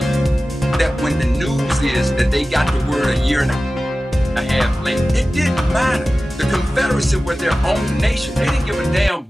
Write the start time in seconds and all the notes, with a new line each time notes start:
Already playing: F4
0.01 C#2 C#3 A#3 C#4 F4 C5 C6, open hi-hat, shaker
0.13 closed hi-hat, shaker
0.26 kick, closed hi-hat, shaker
0.38 closed hi-hat, shaker
0.50 open hi-hat, shaker
0.62 C#2 A#3 C#4 F4 C5, closed hi-hat, shaker
0.74 kick, clap, closed hi-hat, shaker
0.86 C#2, closed hi-hat, shaker
0.98 A#3 C#4 F4 C5, open hi-hat, shaker
1.10 D#2, closed hi-hat, shaker
1.23 kick, closed hi-hat, shaker
1.35 C#2, closed hi-hat, shaker
1.47 C#3, open hi-hat, shaker
1.58 A#3 C#4 F4 C5, closed hi-hat, shaker
1.71 C#2, kick, clap, closed hi-hat, shaker
1.83 A#3 C#4 F4 A#4, closed hi-hat, shaker
1.95 C2 C3 G3 C4 F4 G4 C5, open hi-hat, shaker
2.07 closed hi-hat, shaker
2.19 C2, kick, closed hi-hat, shaker
2.32 closed hi-hat, shaker
2.43 open hi-hat, shaker
2.55 A#1 G3 C4 F4 C5, closed hi-hat, shaker
2.67 kick, clap, closed hi-hat, shaker
2.80 C2, closed hi-hat, shaker
2.92 G3 C4 F4 C5 D#5, open hi-hat, shaker
3.04 C2, clap, closed hi-hat, shaker
3.16 C3 F5, kick, closed hi-hat, shaker
3.28 closed hi-hat, shaker
3.40 C2 G5, open hi-hat, shaker
3.52 G3 C4 F4 C5, closed hi-hat, shaker
3.64 G5
3.76 G3 C4 F4 C5
4.12 F1 G#3 C4 F4 C5, kick, closed hi-hat, tambourine, shaker
4.25 closed hi-hat, tambourine, shaker
4.37 open hi-hat, tambourine, shaker
4.49 F1 G#3 C4 F4 C5, closed hi-hat, shaker
4.61 kick, clap, closed hi-hat, tambourine, shaker
4.73 G#1, closed hi-hat, shaker
4.85 G#3 C4 F4 C5, open hi-hat, tambourine, shaker
4.97 F1, closed hi-hat, shaker
5.09 kick, closed hi-hat, tambourine, shaker
5.21 F1, closed hi-hat, shaker
5.33 F2, open hi-hat, tambourine, shaker
5.45 G#3 C4 F4 C5, closed hi-hat, shaker
5.58 C2, kick, clap, closed hi-hat, tambourine, shaker
5.70 G#3 C4 F4 C5, closed hi-hat, shaker
5.82 D2, open hi-hat, tambourine, shaker
5.94 closed hi-hat, tambourine, shaker
6.06 C#2 C#3 G#3 C#4 F4 G#4 C#5, kick, closed hi-hat, tambourine, shaker
6.18 closed hi-hat, tambourine, shaker
6.30 open hi-hat, tambourine, shaker
6.42 C2 G#3 C#4 F4 C#5, closed hi-hat, shaker
6.54 kick, clap, closed hi-hat, tambourine, shaker
6.67 C#2, closed hi-hat, shaker
6.79 G#3 C#4 F4 C#5, open hi-hat, tambourine, shaker
6.91 C#2, closed hi-hat, shaker
7.03 C#2, kick, closed hi-hat, tambourine, shaker
7.15 closed hi-hat, shaker
7.27 open hi-hat, tambourine, shaker
7.39 G#3 C#4 F4 C#5, closed hi-hat, shaker
7.51 C2, kick, clap, closed hi-hat, tambourine, shaker
7.63 G#3 C#4 F4 C#5, closed hi-hat, shaker
7.75 C#2 A#3 C#4 F4 C5, open hi-hat, tambourine, shaker
7.88 closed hi-hat, tambourine, shaker
8.00 kick, closed hi-hat, tambourine, shaker
8.12 closed hi-hat, shaker
8.24 open hi-hat, tambourine, shaker
8.36 C#2 A#3 C#4 F4 C5, closed hi-hat, tambourine, shaker
8.48 kick, clap, closed hi-hat, tambourine, shaker
8.60 C#2, closed hi-hat, shaker
8.72 A#3 C#4 F4 C5, open hi-hat, tambourine, shaker
8.84 D#2, closed hi-hat, shaker
8.96 kick, closed hi-hat, tambourine, shaker